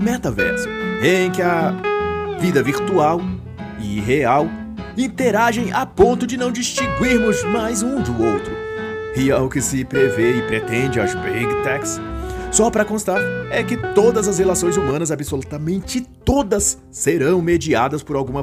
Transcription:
Already playing: C#2
0.00 F#3 G#3 C#4 G#4 C#5
0.39 D2 D3 F#3 A3 D4 F#4 B4
0.66 A4
0.79 D3 F#3 A3 D4 F#4 B4
1.07 F#4
1.19 A1 D3 F#3 A3 D4 F#4 B4
1.45 F#4
1.60 D3 F#3 A3 D4 F#4 B4
1.84 G#4
1.99 E2 E3 F#3 B3 F#4 G#4
2.26 E4
2.38 E3 F#3 B3 F#4 G#4
2.66 G#4
2.78 A1 E3 F#3 B3 F#4 G#4
3.18 B1 E3 F#3 B3 F#4 G#4
3.57 C#2 C#3 G#3 C#4 E4 G#4
3.97 C#3 G#3 C#4 E4 G#4
4.38 D2 C#3 G#3 C#4 E4 G#4
4.77 C#2 C#3 G#3 C#4 E4 G#4
5.17 B1 B2 F#3 B3 D#4 F#4
5.57 B2 F#3 B3 D#4 F#4
5.97 F#1 B2 F#3 B3 D#4 F#4
6.37 B2 F#3 B3 D#4 F#4
6.77 E2 E3 B3 D4 G#4 C#5
7.03 B4
7.17 C#2 E3 B3 D4 G#4
7.44 G#4
7.57 D2 E3 B3 D4 E4 G#4
7.97 E2 E3 B3 D4 F#4 G#4
8.22 G#4
8.36 F#2 C#3 E3 A3 C#4 F#4 A4
8.76 C#3 E3 A3 C#4 F#4
9.16 C#2 C#3 E3 A3 C#4 F#4
9.57 C#3 E3 A3 C#4 F#4
9.95 A1 C#3 E3 A3 C#4 F#4 B4
10.22 A4
10.36 C#3 E3 A3 C#4 F#4
10.62 F#4
10.77 E1 C#3 E3 A3 C#4 F#4
11.03 F#4
11.16 C#3 E3 A3 C#4 F#4
11.43 G#4
11.57 A1 C#3 E3 A3 C#4 F#4
11.83 E4
11.96 C#3 E3 A3 C#4 F#4
12.23 F#4
12.36 F#2 C#3 E3 A3 C#4 F#4
12.76 C#3 E3 A3 C#4 F#4
13.16 B1 B2 F#3 A3 D4 F#4 B4
13.43 A4
13.57 B2 F#3 A3 D4 F#4
13.83 F#4
13.97 C#2 B2 F#3 A3 D4 F#4
14.23 F#4
14.37 D2 B2 F#3 A3 D4 F#4
14.64 G#4
14.76 E2 E3 B3 D4 G#4

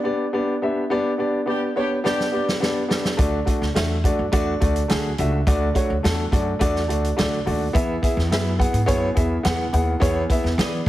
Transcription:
0.04 B3 D4 G4 D5
0.33 B3 D4 G4 D5
0.62 B3 D4 G4 E5
0.90 B3 D4 G4 D5
1.18 B3 D4 G4 D5
1.46 B3 D4 G4 D5
1.76 B3 D4 G4 C#5
2.04 B3 D4 G4 D5, snare
2.20 snare
2.32 B3 D4 G4 D5
2.49 snare
2.60 B3 D4 G4 D5, snare
2.88 B3 D4 G4 D5, snare
3.05 snare
3.17 D2 A3 D4 F#4 D5, kick, closed hi-hat
3.45 A3 D4 F#4 D5, kick, closed hi-hat
3.62 D2, snare
3.75 E2 A3 D4 F#4 E5, snare, closed hi-hat
4.04 A3 D4 F#4 D5, kick, closed hi-hat
4.19 F#2
4.32 E2 A3 D4 F#4 D5, kick, closed hi-hat
4.60 D2 A3 D4 F#4 D5, kick, closed hi-hat
4.76 closed hi-hat
4.88 D2 A3 D4 F#4 G#4, snare, closed hi-hat
5.18 C#2 A3 D4 F#4 E5, closed hi-hat
5.47 D2 A3 D4 F#4 D5, kick, closed hi-hat
5.74 A3 D4 F#4 C#5, kick, closed hi-hat
5.90 D2
6.03 E2 A3 D4 F#4 A4, snare, closed hi-hat
6.31 F#2 A3 D4 F#4 D5, kick, closed hi-hat
6.59 E2 A3 D4 F#4 D5, kick, closed hi-hat
6.76 snare
6.88 D2 A3 D4 F#4 D5, closed hi-hat
7.04 closed hi-hat
7.16 D2 A3 D4 F#4 D5, snare, closed hi-hat
7.46 D#2 A3 D4 F#4 D5, open hi-hat
7.73 E2 B3 E4 G#4 E5, kick, closed hi-hat
8.02 B3 E4 G#4 E5, kick, closed hi-hat
8.17 E2, snare
8.31 F#2 B3 E4 G#4 E5, snare, closed hi-hat
8.59 B3 E4 G#4 F#5, kick, closed hi-hat
8.73 G#2, closed hi-hat
8.86 F#2 B3 E4 G#4 C#5, kick, closed hi-hat
9.15 E2 B3 E4 G#4 E5, kick, closed hi-hat
9.43 E2 B3 E4 G#4 F#5, snare, closed hi-hat
9.73 D#2 B3 E4 G#4 F#5, closed hi-hat
10.00 E2 B3 E4 G#4 C#5, kick, closed hi-hat
10.29 B3 E4 G#4 E5, kick, closed hi-hat
10.44 E2, snare
10.57 E3 B3 E4 G#4 D5, snare, closed hi-hat

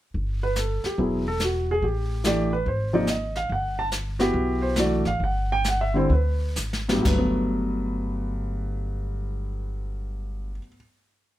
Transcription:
0.14 G1, brush sweep, kick
0.43 B4
0.56 A4, snare, hi-hat pedal
0.84 G4, muted upright bass stroke, snare
0.98 E1 F#3 B3 E4 G#4, brush sweep, kick
1.28 A4
1.40 snare, hi-hat pedal
1.44 F#4
1.71 G#4
1.82 A1 G4, brush sweep, kick
2.24 E3 A3 D4 G4 D5, snare, hi-hat pedal
2.53 B4
2.66 G#1 C5, brush sweep, kick
2.93 C3 F3 A#3 D#4 D5
3.07 D#5, snare, hi-hat pedal
3.36 F5, snare
3.49 G1 F#5, brush sweep, kick
3.79 A5
3.92 snare, hi-hat pedal
4.19 B3 E4 F#4 G4, snare
4.34 B1, brush sweep, kick
4.62 C5
4.76 E3 A3 D4 F#4 D5, snare, hi-hat pedal
5.05 G#1 F5, snare
5.20 G1, brush sweep, kick
5.24 F#5
5.52 G5
5.64 snare, hi-hat pedal
5.68 F#5
5.81 E5
5.94 D3 G3 C4 E4 C5
6.10 D2 B4, brush sweep, kick
6.56 G#1, snare, hi-hat pedal
6.73 snare
6.88 A2 F#3 B3 E4 G4, snare
6.93 G2
7.01 G1 F#3, kick, snare, splash
7.06 A3 B4
7.18 B3

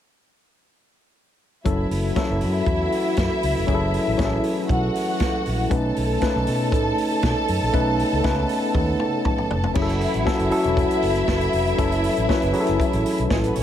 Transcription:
1.65 F#1 E3 F#3 A3 C#4 E4 F#4 A4 E5, kick, closed hi-hat
1.91 F#1, open hi-hat
2.16 F#3 C#4 E4 A4, kick, snare, closed hi-hat
2.30 F#1
2.41 F#2, open hi-hat
2.66 E2, kick, closed hi-hat
2.92 open hi-hat
3.17 F#2, kick, snare, closed hi-hat
3.43 C#2, open hi-hat
3.57 F1
3.67 F#1 F#3 C#4 E4 G#4, kick, closed hi-hat
3.74 A4
3.94 open hi-hat
4.07 A1
4.17 A1 F#3 C#4 E4 G#4, kick, snare, closed hi-hat
4.25 A4
4.44 open hi-hat
4.69 B1 F#4 F#5, kick, closed hi-hat
4.95 open hi-hat
5.20 kick, snare, closed hi-hat
5.46 A#1, open hi-hat
5.70 B1 C#3 A3 C#4 D#4 A4 B4 A5, kick, closed hi-hat
5.96 B1, open hi-hat
6.21 A3 C#4 D#4 B4, kick, snare, closed hi-hat
6.36 B1
6.47 B2, open hi-hat
6.72 A2, kick, closed hi-hat
6.98 open hi-hat
7.22 B2, kick, snare, closed hi-hat
7.48 F#2, open hi-hat
7.62 A#1
7.73 B1 A3 B3 C#4 D#4 B4, kick, closed hi-hat
7.99 open hi-hat
8.13 C#2
8.24 C#2 A3 C#4 D#4 B4, kick, snare, closed hi-hat
8.49 open hi-hat
8.74 D#2, kick, high tom
9.00 mid tom
9.25 kick, mid tom
9.38 mid tom
9.51 F1, floor tom
9.64 floor tom
9.74 F#1 E3 F#3 A3 C#4 E4 F#4 G#4 E5, kick, crash
9.82 A4
9.89 closed hi-hat
10.01 open hi-hat
10.14 A1, closed hi-hat
10.25 F#3 C#4 E4 A4, kick, snare
10.39 F#1, closed hi-hat
10.51 F#3 C#4 E4 A4, open hi-hat
10.64 E1, closed hi-hat
10.77 kick, closed hi-hat
10.91 closed hi-hat
11.02 F#1, open hi-hat
11.16 closed hi-hat
11.28 F#1, kick, snare
11.41 closed hi-hat
11.53 F1, open hi-hat
11.67 closed hi-hat
11.78 F#1 F#3 C#4 E4 A4, kick, closed hi-hat
11.92 closed hi-hat
12.04 open hi-hat
12.17 A1, closed hi-hat
12.28 F#3 C#4 E4 B4, kick, snare
12.42 F#1, closed hi-hat
12.53 F#3 C#4 E4 G#4, open hi-hat
12.60 A4
12.67 F#1, closed hi-hat
12.80 kick, closed hi-hat
12.93 A1, closed hi-hat
13.06 open hi-hat
13.18 B1, closed hi-hat
13.30 A1 G#3 G#4, kick, snare
13.39 A3 A4
13.44 B3 B4, closed hi-hat
13.55 A#1 C#4 C#5, open hi-hat

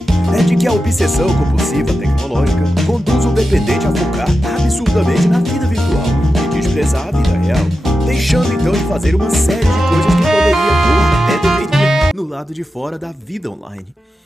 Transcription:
0.08 F2 C4 D#4 G#4, kick, closed hi-hat, shekere
0.24 A#3 D#4 G4, closed hi-hat, shekere
0.38 D#3 F3, snare, closed hi-hat, shekere
0.56 shekere
0.67 C3 C4 D#4 G#4, closed hi-hat, shekere
0.85 F2, shekere
0.98 F2 A#3 D#4 G4, open hi-hat, shekere
1.13 C#3 D#4 G#4, muted fingered electric bass stroke, kick, shekere
1.27 C#2 F3 A#3 F4 G#4, closed hi-hat, shekere
1.44 C#2, shekere
1.57 F3 A#3 D#4 F4 G4 G#4, snare, closed hi-hat, shekere
1.74 G#1 F3, closed hi-hat, shekere
1.87 F3, kick, closed hi-hat, shekere
2.03 C#2 A#3 F4 G#4, shekere
2.18 closed hi-hat, shekere
2.34 C#2 A#3 D#4 G4, shekere
2.47 F2 C4 D#4 G#4, kick, closed hi-hat, shekere
2.65 shekere
2.77 D#3, snare, closed hi-hat, shekere
2.93 closed hi-hat, shekere
3.07 C2 C3 A#3 C4 D#4 G4 G#4, snare, closed hi-hat, shekere
3.23 closed hi-hat, shekere
3.36 open hi-hat, shekere
3.52 G#2 C#3 D#4 G#4, kick, shekere
3.67 F3 A#3 D#4 F4 G4 G#4, muted fingered electric bass stroke, closed hi-hat, shekere
3.83 A#1 D#3, closed hi-hat, shekere
3.95 F3 A#3 F4 G#4, snare, closed hi-hat, shekere
4.13 F3, snare, shekere
4.26 C#2 F3, kick, closed hi-hat, shekere
4.42 A#3 D#4 F4 G#4, snare, closed hi-hat, shekere
4.56 C#2, closed hi-hat, shekere
4.74 shekere
4.86 F2 C4 D#4 G#4, kick, closed hi-hat, shekere
5.02 A#3 D#4 G4, closed hi-hat, shekere
5.15 D#3 F3, snare, closed hi-hat, shekere
5.32 snare, shekere
5.45 C3 C4 D#4 G#4, snare, closed hi-hat, shekere
5.63 F2, shekere
5.75 F2 A#3 D#4 A#4, open hi-hat, shekere
5.92 C#3 D#4 G#4, kick, shekere
6.04 C#2 F3 A#3 F4 G#4, closed hi-hat, shekere
6.22 C#2 D#3, shekere
6.35 F3 A#3 D#4 F4 G4 G#4, snare, closed hi-hat, shekere
6.52 G#1 F3, closed hi-hat, shekere
6.65 F3, kick, closed hi-hat, shekere
6.81 C#2 A#3 F4 G#4, snare, shekere
6.95 closed hi-hat, shekere
7.12 C#2 A#3 D#4 G#4, shekere
7.25 F2 C4 D#4 G#4, kick, closed hi-hat, shekere
7.43 shekere
7.55 D#3, kick, snare, closed hi-hat, shekere
7.71 closed hi-hat, shekere
7.84 C2 C3 A#3 C4 D#4 G4 G#4, closed hi-hat, shekere
8.00 closed hi-hat, shekere
8.13 open hi-hat, shekere
8.29 C#3 F3 D#4 G#4, kick, shekere
8.43 A#3 D#4 F4 G4, muted clean electric guitar stroke, muted fingered electric bass stroke, closed hi-hat, shekere
8.59 A#1 D#3, closed hi-hat, shekere
8.73 F3 A#3 F4 G#4, snare, closed hi-hat, shekere
8.91 F3, shekere
9.03 C#2 F3, kick, shekere
9.20 A#3 D#4 F4 G4 G#4, shekere
9.33 C#2, snare, shekere
9.49 snare, shekere
9.62 F2 C4 D#4 G#4, kick, crash, shekere
9.66 C4
9.78 closed hi-hat
9.92 D#3 C4 D#4 G#4, snare, closed hi-hat, shekere
10.08 F3, kick, snare
10.22 C3 D#4, closed hi-hat, shekere
10.27 D#4
10.39 C2 D#4, muted clean electric guitar stroke
10.53 F4, open hi-hat, shekere
10.57 G#4
10.69 D#2 C#3
10.83 C#2 F3 A#3 F4 G#4, closed hi-hat, shekere
10.99 D#3, snare
11.12 A#2, kick, snare, closed hi-hat, shekere
11.29 F3 A#3 F4 G#4, snare
11.43 A#1 F3 F4 G#4, snare, closed hi-hat, shekere
11.58 A#3 F4 G#4, closed hi-hat
11.72 C#3 D#4, closed hi-hat, shekere
12.01 F2 C4 D#4 G#4, kick, closed hi-hat, shekere

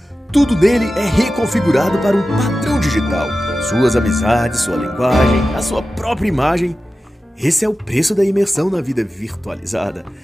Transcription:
0.34 D2 F4 D5 A5 D6
0.72 F3 A3 D4 A4 E5 E6
1.12 F3 A3 D4 A4 D5 D6
1.50 G1 G2 E4 C5 A#5 C6
1.87 E3 A#3 E4 A#4 A#5
2.28 A1 A2 E3 C#4 E4 A4 A5 C#6
2.49 C#5 C#6
2.67 D2 D3 F4 D5 D6
3.06 D3 F3 D4 F4 A4 F6
3.28 E6
3.48 D3 F3 D4 F4 A4 F6
3.68 G6
3.88 D2 F6
4.07 F6
4.28 D3 F3 D4 F4 A4 G6
4.50 F6
4.71 D3 F3 D4 F4 A4 E6
4.94 D6
5.12 D2 D3 F3 D4 F4 A4 D5 D6, concert bass drum, crash

